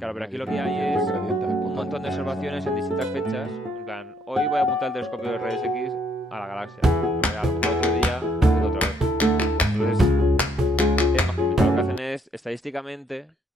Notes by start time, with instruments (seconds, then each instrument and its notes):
0.46 nylon-string guitar F#2 F#3 A3 C#4
0.65 nylon-string guitar F#4
0.87 nylon-string guitar C#4
0.95 nylon-string guitar G#4
1.07 nylon-string guitar A4
1.15 nylon-string guitar F4
1.30 nylon-string guitar F#4
1.47 nylon-string guitar A3 C#4
1.87 nylon-string guitar C#4
2.06 nylon-string guitar F#2 C#4
2.66 nylon-string guitar G#4
2.90 nylon-string guitar A4
3.01 nylon-string guitar B4
3.17 nylon-string guitar A4
3.25 nylon-string guitar A2
3.45 nylon-string guitar B2
3.65 nylon-string guitar F4
4.36 nylon-string guitar F#5
4.46 nylon-string guitar F4
4.62 nylon-string guitar F5
4.68 nylon-string guitar D5
5.02 nylon-string guitar C#5
5.19 nylon-string guitar C#5
5.25 nylon-string guitar B2 F#4
5.41 nylon-string guitar B4
5.50 nylon-string guitar G#4
5.64 nylon-string guitar F#4
6.64 nylon-string guitar D5
6.82 upright bass E2, nylon-string guitar E3 B3 E4 G#4, cajon bass
7.03 nylon-string guitar B3 E4 G#4, cajon slap
7.23 upright bass E2, muted nylon-string guitar stroke, cajon slap, clap
7.42 nylon-string guitar B3 E4 G#4, cajon bass
7.62 nylon-string guitar E3 B3 E4 G#4, clap
7.83 nylon-string guitar B3 E4 G#4, clap
8.02 upright bass E2, muted nylon-string guitar stroke, cajon slap, clap
8.22 nylon-string guitar B3 E4 G#4
8.41 upright bass D2, nylon-string guitar D3 A3 D4 E4 A4, cajon bass
8.61 nylon-string guitar D4 E4 A4
8.81 upright bass D2, muted nylon-string guitar stroke, cajon slap, clap
9.01 nylon-string guitar D4 E4 A4, cajon bass
9.20 nylon-string guitar D3 A3 D4 E4 A4, clap
9.40 nylon-string guitar D4 E4 A4, clap
9.60 upright bass G#2, muted nylon-string guitar stroke, cajon bass, cajon slap, clap
9.80 nylon-string guitar D4 E4 A4, cajon slap
9.99 upright bass C#2, nylon-string guitar C#3 G#3 C#4 F4 G#4, cajon bass
10.19 nylon-string guitar C#4 F4 G#4, cajon slap
10.38 upright bass C#2, muted nylon-string guitar stroke, cajon slap, clap
10.58 nylon-string guitar C#4 F4 G#4, cajon bass
10.78 nylon-string guitar C#3 G#3 C#4 F4 G#4, clap
10.98 nylon-string guitar C#4 F4 G#4, clap
11.18 upright bass F2, muted nylon-string guitar stroke, cajon slap, clap
11.38 nylon-string guitar C#4 F4 G#4, cajon slap
11.58 upright bass F#2, nylon-string guitar C#3 E3 A3 C#4 F#4, cajon bass
11.78 nylon-string guitar A3 C#4 F#4